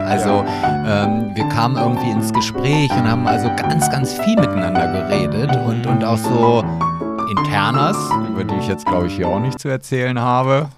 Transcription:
0.00 0.23 G2 medium
0.11 0.28 F#5 medium
0.28 0.49 B3 medium
0.28 0.49 D4 soft
0.28 0.49 G4 medium
0.28 0.47 G5 medium
0.47 0.65 A5 medium
0.63 0.96 D2 medium
0.63 1.02 F#5 loud
1.02 1.23 B3 soft
1.02 1.24 D4 medium
1.02 1.24 G4 soft
1.02 1.39 G5 medium
1.40 1.72 D3 medium
1.40 1.77 A5 medium
1.77 1.98 C4 medium
1.77 1.98 D4 soft
1.77 1.99 F#4 medium
1.77 1.96 G5 medium
1.97 2.33 A5 medium
2.16 2.47 A2 medium
2.35 2.71 B5 medium
2.54 2.74 C4 soft
2.54 2.74 D4 soft
2.54 2.74 F#4 medium
2.73 2.90 A5 medium
2.90 3.22 G2 medium
2.90 3.27 G5 medium
3.27 3.48 B3 medium
3.27 3.48 D4 medium
3.27 3.49 G4 soft
3.27 3.45 F#5 loud
3.46 3.62 G5 medium
3.64 3.95 D2 medium
3.64 3.82 G5 medium
3.82 4.19 F#5 medium
4.01 4.22 B3 soft
4.01 4.22 D4 soft
4.01 4.22 G4 medium
4.19 4.38 E5 medium
4.37 4.70 G2 medium
4.37 4.56 D5 loud
4.57 4.76 E5 medium
4.75 4.96 B3 medium
4.75 4.96 D4 soft
4.75 4.96 G4 medium
4.75 4.94 F#5 loud
4.94 5.13 E5 medium
5.12 5.44 D2 medium
5.12 5.49 D5 medium
5.49 5.70 B3 soft
5.49 5.71 D4 soft
5.49 5.71 G4 medium
5.49 5.87 F#5 medium
5.87 6.19 A2 medium
5.87 6.24 G5 medium
6.24 6.45 A3 soft
6.24 6.45 C#4 medium
6.24 6.46 E4 medium
6.24 6.43 A5 medium
6.43 6.80 B5 medium
6.62 6.93 E2 medium
6.81 7.18 C#6 loud
7.00 7.21 A3 soft
7.00 7.21 C#4 soft
7.00 7.21 E4 medium
7.18 7.37 D6 medium
7.37 7.69 D3 medium
7.37 7.55 C6 loud
7.57 7.74 D6 medium
7.74 7.95 A3 soft
7.74 7.96 D4 medium
7.74 7.96 F#4 medium
7.74 7.92 E6 loud
7.94 8.12 D6 medium
8.11 8.43 A2 medium
8.11 8.48 B5 medium
8.49 8.70 A3 soft
8.49 8.70 D4 medium
8.49 8.70 F#4 soft
8.49 8.86 A5 medium
8.86 9.18 G2 medium
8.86 9.24 B5 medium
9.24 9.45 B3 soft
9.24 9.46 D4 soft
9.24 9.46 G4 soft
9.24 9.57 A5 medium

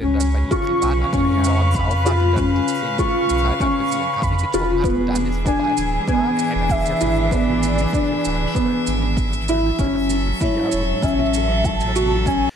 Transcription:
0.00 0.44 C#2 loud
0.00 4.85 C#3 medium
0.00 0.21 C#4 medium
0.00 4.85 C#4 medium
0.20 shaker medium
0.46 6.31 B4 medium
0.51 0.83 F4 medium
0.51 1.10 C#6 loud
0.51 kick loud
0.51 shaker soft
0.82 1.04 B1 medium
0.82 shaker medium
0.99 4.84 F5 medium
1.13 2.60 F2 medium
1.13 1.45 C#4 medium
1.13 1.77 C#6 loud
1.13 kick loud
1.13 shaker soft
1.44 shaker medium
1.75 2.37 B5 medium
1.75 kick loud
1.75 shaker soft
1.91 shaker soft
2.06 2.22 F4 medium
2.06 shaker medium
2.36 2.69 C#4 medium
2.36 kick loud
2.36 shaker soft
2.68 shaker medium
2.98 3.31 F4 medium
2.98 3.57 C#6 loud
2.98 kick medium
2.98 shaker soft
3.30 3.51 B1 medium
3.30 shaker medium
3.60 3.93 C#4 loud
3.60 4.24 C#6 loud
3.60 kick medium
3.60 shaker soft
3.92 shaker medium
4.22 4.44 F2 medium
4.22 4.84 B5 medium
4.22 kick loud
4.22 shaker soft
4.39 shaker soft
4.53 5.54 E1 medium
4.53 4.70 F4 medium
4.53 shaker medium
4.84 9.80 E3 medium
4.84 5.16 B3 loud
4.84 kick medium
4.84 shaker soft
4.95 9.79 G#4 medium
5.04 9.79 D4 medium
5.16 shaker medium
5.32 12.49 E5 medium
5.46 5.78 D4 medium
5.46 6.04 G#5 loud
5.46 kick loud
5.46 shaker soft
5.77 5.99 D1 loud
5.77 shaker medium
6.08 6.40 B3 medium
6.08 6.72 G#5 loud
6.08 kick loud
6.08 shaker soft
6.39 shaker medium
6.55 6.93 E1 loud
6.69 7.34 E5 loud
6.69 kick loud
6.69 shaker soft
6.86 shaker soft
7.01 7.86 G#1 medium
7.01 7.17 E4 medium
7.01 shaker medium
7.31 7.64 B3 medium
7.31 9.18 D5 loud
7.31 kick loud
7.31 shaker soft
7.63 shaker medium
7.78 shaker soft
7.93 8.25 D4 medium
7.93 kick loud
7.93 shaker soft
8.25 8.46 D1 medium
8.25 shaker medium
8.55 8.88 B3 medium
8.55 kick medium
8.55 shaker soft
8.87 9.72 G#1 medium
8.87 shaker medium
9.17 kick loud
9.17 shaker soft
9.33 shaker soft
9.48 9.65 E4 medium
9.48 shaker medium
9.79 10.33 F#1 loud
9.79 12.49 F#3 medium
9.79 10.11 C#4 medium
9.79 kick loud
9.79 shaker soft
10.08 12.49 A4 medium
10.08 shaker medium
10.18 12.49 C#4 medium
10.41 10.73 E4 medium
10.41 11.05 C#5 medium
10.41 kick loud
10.41 shaker soft
10.72 10.94 E1 medium
10.72 shaker medium
11.02 12.49 A1 medium
11.02 11.35 C#4 medium
11.02 11.66 E5 loud
11.02 kick loud
11.02 shaker soft
11.34 shaker medium
11.64 12.26 A5 loud
11.64 kick loud
11.64 shaker soft
11.80 shaker soft
11.96 12.12 F#4 medium
11.96 shaker medium
12.26 12.49 C#4 medium
12.26 12.49 G#5 loud
12.26 kick loud
12.26 shaker soft

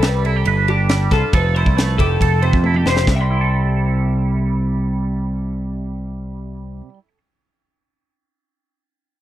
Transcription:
0.00 0.43 C2 medium
0.00 0.48 C3 medium
0.00 0.90 G3 soft
0.00 0.25 E4 medium
0.00 0.26 G4 soft
0.00 0.47 A4 medium
0.00 0.25 B4 medium
0.00 snare medium
0.00 ride medium
0.25 0.36 E4 soft
0.25 0.69 A4 medium
0.25 ride soft
0.36 0.47 G4 soft
0.45 1.08 G1 medium
0.45 1.33 G2 medium
0.45 1.31 B4 medium
0.45 ride medium
0.68 1.32 D4 medium
0.68 1.12 G4 medium
0.68 ride soft
0.89 1.76 G3 medium
0.89 snare medium
0.89 ride medium
1.11 1.22 C2 medium
1.11 1.32 F4 soft
1.11 1.34 A4 medium
1.11 kick medium
1.11 snare soft
1.11 ride medium
1.33 1.64 F1 medium
1.33 3.05 F3 medium
1.33 2.21 A4 medium
1.33 1.55 B4 medium
1.33 kick medium
1.33 ride medium
1.55 2.65 E4 soft
1.55 1.76 C5 medium
1.55 ride medium
1.66 1.97 C2 medium
1.66 kick medium
1.76 3.05 A3 soft
1.76 1.98 B4 medium
1.76 snare medium
1.76 ride medium
1.98 2.19 F1 medium
1.98 2.65 G4 soft
1.98 2.42 A4 medium
1.98 kick medium
1.98 ride medium
2.20 2.51 F1 medium
2.20 2.86 A4 soft
2.20 kick medium
2.20 ride medium
2.42 3.05 C3 medium
2.42 2.63 C5 medium
2.42 ride soft
2.53 2.87 F2 medium
2.53 kick medium
2.63 2.76 E4 soft
2.63 2.85 A4 medium
2.63 high tom soft
2.74 3.08 G4 soft
2.74 mid tom soft
2.86 3.06 F1 medium
2.86 3.08 C5 medium
2.86 3.06 C5 soft
2.86 snare medium
2.96 snare medium
3.07 6.80 C2 medium
3.07 6.88 C3 medium
3.07 kick medium
3.07 snare medium
3.12 3.20 E5 medium
3.16 6.89 G5 medium
3.21 6.98 G3 medium
3.21 6.94 C6 medium
3.31 7.08 E4 soft
3.41 7.18 A4 medium

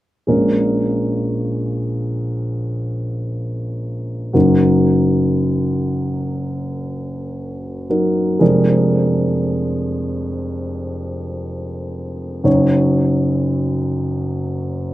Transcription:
0.27 4.31 A#1 soft
0.27 4.31 A#2 soft
0.27 4.31 G#3 soft
0.27 4.31 C#4 soft
0.27 4.32 A#4 soft
4.33 8.36 F#1 soft
4.33 8.36 F#2 soft
4.33 7.85 F#3 soft
4.33 7.86 D#4 soft
4.33 7.86 A#4 soft
7.90 8.40 F#3 soft
7.90 8.41 D#4 soft
7.90 8.40 A#4 soft
8.39 12.42 F1 soft
8.39 12.42 F2 soft
8.39 12.41 G#3 soft
8.39 12.42 D4 soft
8.39 12.43 A#4 medium
12.44 14.94 F#1 soft
12.44 14.94 F#2 soft
12.44 14.94 F#3 soft
12.44 14.94 D#4 soft
12.44 14.94 C#5 soft

